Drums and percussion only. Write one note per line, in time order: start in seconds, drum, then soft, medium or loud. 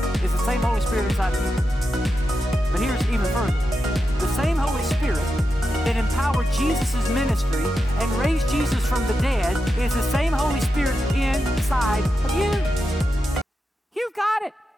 0.03 closed hi-hat soft
0.03 cabasa soft
0.15 kick loud
0.15 snare loud
0.15 closed hi-hat loud
0.15 cabasa soft
0.27 closed hi-hat soft
0.27 cabasa soft
0.39 open hi-hat loud
0.39 cabasa medium
0.50 closed hi-hat soft
0.50 cabasa soft
0.62 kick loud
0.62 closed hi-hat medium
0.62 cabasa soft
0.74 closed hi-hat soft
0.74 cabasa soft
0.86 open hi-hat loud
0.86 cabasa medium
0.98 cross-stick medium
0.98 closed hi-hat soft
0.98 cabasa soft
1.10 kick loud
1.10 snare loud
1.10 closed hi-hat loud
1.10 cabasa soft
1.22 snare soft
1.22 closed hi-hat soft
1.22 cabasa soft
1.34 open hi-hat loud
1.34 cabasa medium
1.46 closed hi-hat soft
1.46 cabasa soft
1.58 kick loud
1.58 closed hi-hat medium
1.58 cabasa soft
1.70 closed hi-hat soft
1.70 cabasa soft
1.81 open hi-hat loud
1.81 cabasa medium
1.93 closed hi-hat soft
1.93 cabasa soft
2.05 kick loud
2.05 snare loud
2.05 closed hi-hat loud
2.05 cabasa soft
2.17 closed hi-hat soft
2.17 cabasa soft
2.29 open hi-hat loud
2.29 cabasa medium
2.41 closed hi-hat soft
2.41 cabasa soft
2.53 kick loud
2.53 closed hi-hat medium
2.53 cabasa soft
2.65 closed hi-hat soft
2.65 cabasa soft
2.77 open hi-hat loud
2.77 cabasa medium
2.89 cross-stick medium
2.89 closed hi-hat soft
2.89 cabasa soft
3.00 kick loud
3.00 snare loud
3.00 closed hi-hat medium
3.00 cabasa soft
3.13 closed hi-hat soft
3.13 cabasa soft
3.24 open hi-hat loud
3.24 cabasa medium
3.36 closed hi-hat soft
3.36 cabasa soft
3.48 kick loud
3.48 closed hi-hat medium
3.48 cabasa soft
3.60 closed hi-hat soft
3.60 cabasa soft
3.72 open hi-hat loud
3.72 cabasa medium
3.84 closed hi-hat soft
3.84 cabasa soft
3.96 kick loud
3.96 snare loud
3.96 closed hi-hat medium
3.96 cabasa soft
4.08 closed hi-hat soft
4.08 cabasa soft
4.20 open hi-hat loud
4.20 cabasa medium
4.31 closed hi-hat soft
4.31 cabasa soft
4.43 kick loud
4.43 closed hi-hat medium
4.43 cabasa soft
4.55 closed hi-hat soft
4.55 cabasa soft
4.67 open hi-hat loud
4.67 cabasa medium
4.79 cross-stick medium
4.79 closed hi-hat soft
4.79 cabasa soft
4.91 kick loud
4.91 snare loud
4.91 closed hi-hat medium
4.91 cabasa soft
5.03 snare soft
5.03 closed hi-hat soft
5.03 cabasa soft
5.15 open hi-hat loud
5.15 cabasa medium
5.27 closed hi-hat soft
5.27 cabasa soft
5.39 kick loud
5.39 closed hi-hat medium
5.39 cabasa soft
5.50 closed hi-hat soft
5.50 cabasa soft
5.62 open hi-hat loud
5.62 cabasa medium
5.74 closed hi-hat soft
5.74 cabasa soft
5.86 kick loud
5.86 snare loud
5.86 closed hi-hat medium
5.86 cabasa soft
5.98 closed hi-hat soft
5.98 cabasa soft
6.10 open hi-hat loud
6.10 cabasa medium
6.22 closed hi-hat soft
6.22 cabasa soft
6.34 kick loud
6.34 closed hi-hat medium
6.34 ride medium
6.34 cabasa soft
6.46 closed hi-hat soft
6.46 cabasa soft
6.58 open hi-hat loud
6.58 ride medium
6.58 cabasa medium
6.70 cross-stick medium
6.70 closed hi-hat soft
6.70 cabasa soft
6.81 kick loud
6.81 snare loud
6.81 closed hi-hat medium
6.81 ride medium
6.81 cabasa soft
6.94 closed hi-hat soft
6.94 cabasa soft
7.05 open hi-hat medium
7.05 ride medium
7.05 cabasa medium
7.17 closed hi-hat soft
7.17 cabasa soft
7.29 kick loud
7.29 closed hi-hat medium
7.29 ride medium
7.29 cabasa soft
7.41 closed hi-hat soft
7.41 cabasa soft
7.53 open hi-hat loud
7.53 ride medium
7.53 cabasa medium
7.65 closed hi-hat soft
7.65 cabasa soft
7.77 kick loud
7.77 snare loud
7.77 closed hi-hat medium
7.77 ride medium
7.77 cabasa soft
7.89 closed hi-hat soft
7.89 cabasa soft
8.00 open hi-hat loud
8.00 ride medium
8.00 cabasa medium
8.12 closed hi-hat soft
8.12 cabasa soft
8.24 kick loud
8.24 closed hi-hat medium
8.24 ride medium
8.24 cabasa soft
8.36 closed hi-hat soft
8.36 cabasa soft
8.48 open hi-hat loud
8.48 ride medium
8.48 cabasa medium
8.60 cross-stick medium
8.60 closed hi-hat soft
8.60 cabasa soft
8.72 kick loud
8.72 snare loud
8.72 closed hi-hat loud
8.72 ride medium
8.72 cabasa soft
8.84 snare soft
8.84 closed hi-hat soft
8.84 cabasa soft
8.96 open hi-hat medium
8.96 ride medium
8.96 cabasa medium
9.08 closed hi-hat soft
9.08 cabasa soft
9.20 kick loud
9.20 closed hi-hat medium
9.20 ride medium
9.20 cabasa soft
9.31 closed hi-hat soft
9.31 cabasa soft
9.43 open hi-hat loud
9.43 ride medium
9.43 cabasa medium
9.55 closed hi-hat soft
9.55 cabasa soft
9.67 kick loud
9.67 snare loud
9.67 closed hi-hat medium
9.67 ride medium
9.67 cabasa soft
9.79 closed hi-hat soft
9.79 cabasa soft
9.91 open hi-hat medium
9.91 ride medium
9.91 cabasa medium
10.03 closed hi-hat soft
10.03 cabasa soft
10.15 kick loud
10.15 closed hi-hat loud
10.15 ride medium
10.15 cabasa soft
10.27 closed hi-hat soft
10.27 cabasa soft
10.39 open hi-hat loud
10.39 ride medium
10.39 cabasa medium
10.50 cross-stick medium
10.50 closed hi-hat soft
10.50 cabasa soft
10.62 kick loud
10.62 snare loud
10.62 closed hi-hat loud
10.62 ride medium
10.62 cabasa soft
10.74 closed hi-hat soft
10.74 cabasa soft
10.86 open hi-hat medium
10.86 ride medium
10.86 cabasa medium
10.98 closed hi-hat soft
10.98 cabasa soft
11.10 kick loud
11.10 closed hi-hat loud
11.10 ride medium
11.10 cabasa soft
11.22 closed hi-hat soft
11.22 cabasa soft
11.34 open hi-hat loud
11.34 ride medium
11.34 cabasa medium
11.46 closed hi-hat soft
11.46 cabasa soft
11.57 kick loud
11.57 snare loud
11.57 closed hi-hat loud
11.57 ride medium
11.57 cabasa soft
11.70 closed hi-hat soft
11.70 cabasa soft
11.81 open hi-hat medium
11.81 ride medium
11.81 cabasa medium
11.93 closed hi-hat soft
11.93 cabasa soft
12.05 kick loud
12.05 closed hi-hat loud
12.05 ride medium
12.05 cabasa soft
12.17 closed hi-hat soft
12.17 cabasa soft
12.29 open hi-hat loud
12.29 ride medium
12.29 cabasa medium
12.41 cross-stick medium
12.41 closed hi-hat soft
12.41 cabasa soft
12.53 kick loud
12.53 snare loud
12.53 closed hi-hat loud
12.53 ride medium
12.53 cabasa soft
12.65 snare soft
12.65 closed hi-hat soft
12.65 cabasa soft
12.77 open hi-hat medium
12.77 ride medium
12.77 cabasa medium
12.89 closed hi-hat soft
12.89 cabasa soft
13.00 kick loud
13.00 closed hi-hat loud
13.00 ride medium
13.00 cabasa soft
13.12 closed hi-hat soft
13.12 cabasa soft
13.24 open hi-hat loud
13.24 ride medium
13.24 cabasa medium
13.36 cross-stick medium
13.36 closed hi-hat soft
13.36 cabasa soft